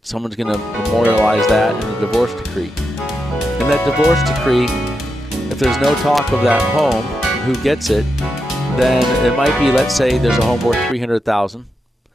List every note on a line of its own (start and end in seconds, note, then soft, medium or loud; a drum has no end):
0.43 0.72 F#3 medium
0.43 0.72 B3 medium
0.43 0.72 D#4 medium
0.43 0.72 G#4 medium
0.54 0.72 E2 medium
0.54 0.75 E3 soft
0.54 0.75 G#3 soft
0.54 0.76 D#4 medium
0.54 0.76 F#4 soft
0.54 kick soft
0.54 ride soft
0.73 1.03 G#3 medium
0.73 1.03 D#4 medium
0.73 1.03 F#4 medium
0.73 1.03 B4 medium
0.73 muted upright bass stroke soft
0.85 1.17 F#2 medium
0.85 1.07 E3 medium
0.85 1.07 G#3 medium
0.85 1.07 D#4 medium
0.85 1.08 F#4 medium
0.85 kick soft
0.85 hi-hat pedal medium
0.85 ride medium
1.04 1.16 F#3 soft
1.04 1.34 B3 medium
1.04 1.17 B3 soft
1.04 1.17 E4 soft
1.04 1.35 F#4 medium
1.04 1.35 G#4 medium
1.04 1.17 G#4 soft
1.04 1.34 C#5 medium
1.04 ride soft
1.16 1.49 G#2 medium
1.16 1.38 E3 soft
1.16 1.38 G#3 soft
1.16 1.39 D#4 soft
1.16 1.39 F#4 soft
1.16 kick soft
1.16 ride soft
1.36 1.67 G#3 medium
1.36 1.67 D#4 medium
1.36 1.67 F#4 medium
1.36 1.67 B4 medium
1.49 1.80 A2 medium
1.49 1.70 E3 soft
1.49 1.71 G#3 soft
1.49 1.71 D#4 soft
1.49 1.71 F#4 medium
1.49 kick soft
1.49 hi-hat pedal soft
1.49 ride medium
1.67 1.80 F#3 soft
1.67 1.79 F#3 medium
1.67 1.81 B3 medium
1.67 1.80 B3 soft
1.67 1.81 D#4 medium
1.67 1.80 E4 soft
1.67 1.81 F#4 medium
1.67 1.81 G#4 medium
1.80 2.12 B2 medium
1.80 2.45 F#3 medium
1.80 2.02 B3 soft
1.80 2.45 C#4 medium
1.80 2.44 D4 medium
1.80 2.03 D4 soft
1.80 2.45 A4 medium
1.80 2.03 A4 soft
1.80 2.03 C#5 soft
1.80 kick soft
1.80 ride soft
2.13 2.44 F#2 medium
2.13 2.34 B3 medium
2.13 2.35 D4 medium
2.13 2.35 A4 medium
2.13 2.35 C#5 medium
2.13 kick soft
2.13 hi-hat pedal medium
2.13 ride medium
2.45 2.76 E2 medium
2.45 2.66 E3 soft
2.45 2.66 G#3 soft
2.45 2.67 D4 soft
2.45 2.67 F#4 soft
2.45 kick soft
2.45 ride medium
2.76 3.08 D2 medium
2.76 2.97 E3 medium
2.76 2.98 G#3 medium
2.76 2.98 D4 medium
2.76 2.98 F#4 medium
2.76 kick soft
2.76 hi-hat pedal soft
2.76 ride medium
2.97 3.27 F#3 medium
2.97 3.27 C#4 medium
2.97 3.27 E4 medium
2.97 3.27 G#4 medium
2.97 ride soft
3.08 3.40 C#2 medium
3.08 3.29 A2 soft
3.08 3.30 F#3 soft
3.08 3.30 B3 soft
3.08 3.30 C#4 medium
3.08 kick soft
3.08 ride medium
3.29 3.40 F#3 soft
3.29 3.61 F#3 medium
3.29 3.40 B3 soft
3.29 3.61 C#4 medium
3.29 3.40 E4 soft
3.29 3.59 E4 medium
3.29 3.41 G#4 medium
3.29 3.61 B4 medium
3.41 3.72 B1 medium
3.41 3.62 A2 medium
3.41 3.62 F#3 medium
3.41 3.62 B3 medium
3.41 3.63 C#4 medium
3.41 kick soft
3.41 hi-hat pedal medium
3.41 ride medium
3.60 3.90 B3 medium
3.60 3.90 E4 medium
3.60 3.90 F#4 medium
3.60 3.90 C#5 medium
3.60 ride soft
3.72 4.03 A1 medium
3.72 3.93 A2 soft
3.72 3.94 F#3 soft
3.72 3.94 B3 soft
3.72 3.95 C#4 soft
3.72 kick soft
3.72 ride medium
3.93 4.24 E4 medium
3.93 4.23 B4 medium
3.93 4.25 C#5 medium
3.93 4.25 F#5 medium
4.04 4.35 C#2 medium
4.04 4.26 A2 soft
4.04 4.26 F#3 medium
4.04 4.26 B3 soft
4.04 4.26 C#4 medium
4.04 kick soft
4.04 hi-hat pedal soft
4.04 ride medium
4.24 4.35 C#4 medium
4.24 4.35 F#4 medium
4.24 4.35 B4 medium
4.24 4.35 E5 medium
4.24 snare soft
4.36 4.67 B1 medium
4.36 4.57 B2 soft
4.36 4.57 D#3 soft
4.36 4.58 A3 soft
4.36 5.00 C#4 medium
4.36 4.58 C#4 soft
4.36 5.00 F#4 medium
4.36 5.00 A4 medium
4.36 5.00 D#5 medium
4.36 kick soft
4.36 ride soft
4.68 4.99 A1 medium
4.68 4.89 B2 soft
4.68 4.86 D#3 medium
4.68 4.90 D#3 medium
4.68 4.86 G#3 soft
4.68 4.90 A3 medium
4.68 4.86 C#4 soft
4.68 4.90 C#4 medium
4.68 4.86 F#4 soft
4.68 kick soft
4.68 hi-hat pedal medium
4.68 ride medium
4.87 ride soft
5.00 5.31 B1 medium
5.00 5.21 B2 soft
5.00 5.21 D#3 medium
5.00 5.22 A3 soft
5.00 5.22 C#4 soft
5.00 kick soft
5.00 ride medium
5.30 5.62 D#2 medium
5.30 5.53 B2 medium
5.30 5.49 D#3 soft
5.30 5.53 D#3 medium
5.30 5.49 G#3 soft
5.30 5.53 A3 medium
5.30 5.50 C#4 soft
5.30 5.53 C#4 medium
5.30 5.50 F#4 medium
5.30 kick soft
5.30 hi-hat pedal soft
5.30 ride medium
5.51 ride soft
5.63 5.94 E2 medium
5.63 5.73 C#3 medium
5.63 5.85 E3 soft
5.63 5.85 G#3 soft
5.63 5.74 G#3 medium
5.63 5.74 B3 medium
5.63 5.86 C#4 soft
5.63 5.74 F#4 medium
5.63 6.11 G#4 medium
5.63 6.11 C#5 medium
5.63 6.11 E5 medium
5.63 6.11 F#5 medium
5.63 kick soft
5.63 ride medium
5.67 5.86 F#4 soft
5.84 6.15 F#3 medium
5.84 6.14 B3 medium
5.84 6.14 C#4 medium
5.84 6.14 G#4 medium
5.84 snare medium
5.84 ride medium
5.95 6.26 F#2 medium
5.95 6.17 E3 medium
5.95 6.17 G#3 medium
5.95 6.17 C#4 medium
5.95 6.18 F#4 medium
5.95 hi-hat pedal medium
6.15 6.28 G#3 medium
6.15 6.27 C#4 medium
6.15 6.28 F#4 medium
6.15 6.27 B4 medium
6.15 ride soft
6.27 6.58 G#2 medium
6.27 6.48 E3 soft
6.27 6.49 G#3 soft
6.27 6.47 B3 medium
6.27 6.49 C#4 soft
6.27 6.46 F#4 medium
6.27 6.50 F#4 soft
6.27 6.47 G#4 medium
6.27 6.47 C#5 loud
6.27 kick soft
6.27 ride soft
6.48 6.77 B3 medium
6.48 6.77 F#4 medium
6.48 6.77 G#4 medium
6.48 6.77 C#5 medium
6.60 6.90 F#2 medium
6.60 6.80 E3 soft
6.60 6.80 G#3 soft
6.60 6.81 C#4 medium
6.60 6.81 F#4 soft
6.60 kick soft
6.60 hi-hat pedal soft
6.60 ride medium
6.79 6.92 G#3 medium
6.79 6.91 C#4 medium
6.79 6.91 F#4 medium
6.79 6.92 B4 medium
6.79 ride soft
6.89 7.11 A2 soft
6.89 7.09 A2 medium
6.89 7.55 E3 medium
6.89 7.11 G3 soft
6.89 7.55 B3 medium
6.89 7.12 C#4 soft
6.89 7.55 C#4 medium
6.89 7.12 F#4 medium
6.89 7.55 G4 medium
6.89 kick soft
6.89 ride medium
7.10 7.21 B3 medium
7.10 7.21 E4 medium
7.10 7.22 A4 medium
7.10 7.22 C#5 medium
7.10 muted upright bass stroke soft
7.21 7.54 E2 medium
7.21 7.43 A2 medium
7.21 7.44 G3 medium
7.21 7.44 C#4 medium
7.21 7.44 F#4 medium
7.21 7.35 G4 medium
7.21 7.35 B4 medium
7.21 7.35 C#5 medium
7.21 7.35 F#5 medium
7.21 kick soft
7.21 hi-hat pedal medium
7.21 ride medium
7.54 7.85 D#2 medium
7.54 7.75 A2 soft
7.54 7.75 G3 soft
7.54 7.76 C#4 soft
7.54 7.76 F#4 soft
7.54 kick soft
7.54 ride medium
7.86 8.17 C#2 medium
7.86 8.07 A2 medium
7.86 8.07 G3 medium
7.86 8.08 C#4 medium
7.86 8.08 F#4 medium
7.86 kick soft
7.86 hi-hat pedal medium
7.86 ride medium
8.18 8.49 D2 medium
8.18 8.39 D3 soft
8.18 8.37 E3 medium
8.18 8.39 F#3 soft
8.18 8.37 A3 medium
8.18 8.39 C#4 soft
8.18 8.37 C#4 medium
8.18 8.40 E4 soft
8.18 8.37 F#4 medium
8.18 kick soft
8.18 ride soft
8.37 8.71 F#3 medium
8.37 8.68 C#4 medium
8.37 8.69 E4 medium
8.37 8.71 G#4 medium
8.37 ride soft
8.50 8.81 C#2 medium
8.50 8.71 D3 medium
8.50 8.71 F#3 medium
8.50 8.71 C#4 medium
8.50 8.72 E4 medium
8.50 kick soft
8.50 hi-hat pedal medium
8.50 ride medium
8.69 9.11 F#3 medium
8.69 8.82 G#3 medium
8.69 9.11 B3 soft
8.69 8.82 C#4 medium
8.69 8.82 E4 medium
8.69 9.12 E4 soft
8.69 9.12 G#4 medium
8.69 8.82 B4 medium
8.82 9.12 B1 medium
8.82 9.02 D3 soft
8.82 9.03 F#3 soft
8.82 9.01 A3 medium
8.82 9.03 C#4 soft
8.82 9.01 E4 medium
8.82 9.04 E4 soft
8.82 9.01 F#4 medium
8.82 9.02 C#5 loud
8.82 kick soft
8.82 snare soft
8.82 ride medium
9.01 9.33 A3 medium
9.01 9.33 E4 medium
9.01 9.33 F#4 medium
9.01 9.33 B4 loud
9.01 snare medium
9.01 ride medium
9.12 9.31 A1 medium
9.12 9.34 D3 medium
9.12 9.34 F#3 medium
9.12 9.35 C#4 medium
9.12 9.35 E4 medium
9.12 hi-hat pedal soft
9.33 9.46 A3 medium
9.33 9.46 E4 medium
9.33 9.46 F#4 medium
9.33 9.46 C#5 medium
9.33 muted upright bass stroke soft
9.44 9.76 G#1 medium
9.44 9.66 G#2 soft
9.44 9.66 F#3 medium
9.44 9.66 B3 soft
9.44 10.06 B3 medium
9.44 9.67 D4 medium
9.44 10.06 F#4 medium
9.44 9.58 G#4 medium
9.44 10.06 G#4 medium
9.44 9.58 B4 medium
9.44 9.58 D5 medium
9.44 10.06 D5 medium
9.44 9.58 F#5 medium
9.44 kick soft
9.44 ride medium
9.76 10.08 B1 medium
9.76 9.97 G#2 medium
9.76 9.98 F#3 medium
9.76 9.98 B3 medium
9.76 9.98 D4 medium
9.76 kick soft
9.76 hi-hat pedal medium
9.76 ride medium
10.08 10.40 C#2 medium
10.08 10.29 C#3 soft
10.08 10.30 F3 soft
10.08 10.27 A3 medium
10.08 10.30 B3 soft
10.08 10.27 C4 soft
10.08 10.31 D4 soft
10.08 10.28 D#4 soft
10.08 10.28 F#4 medium
10.08 kick soft
10.08 ride medium
10.28 10.56 G#3 medium
10.28 10.57 B3 soft
10.28 10.57 D4 medium
10.28 10.57 F4 medium
10.28 10.37 B4 medium
10.28 10.36 C#5 medium
10.28 10.37 D5 medium
10.28 10.37 F5 medium
10.40 10.72 F2 medium
10.40 10.61 C#3 medium
10.40 10.62 F3 medium
10.40 10.62 B3 medium
10.40 10.62 D4 medium
10.40 kick soft
10.40 hi-hat pedal soft
10.40 ride medium
10.60 10.71 F#3 medium
10.60 10.72 B3 soft
10.60 10.72 E4 soft
10.60 10.72 G#4 medium
10.60 ride soft
10.72 10.91 F#2 medium
10.72 10.92 E3 medium
10.72 10.92 F#3 soft
10.72 10.92 A3 medium
10.72 10.92 B3 soft
10.72 10.92 C#4 medium
10.72 10.92 E4 medium
10.72 10.92 F#4 medium
10.72 10.92 A4 medium
10.72 10.92 A4 soft
10.72 10.92 B4 medium
10.72 10.92 E5 medium
10.72 10.92 G#5 medium
10.72 kick soft
10.72 ride medium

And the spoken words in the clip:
Someone's going to memorialize that in a divorce decree. And that divorce decree, if there's no talk of that home and who gets it, then it might be, let's say, there's a home worth three hundred thousand,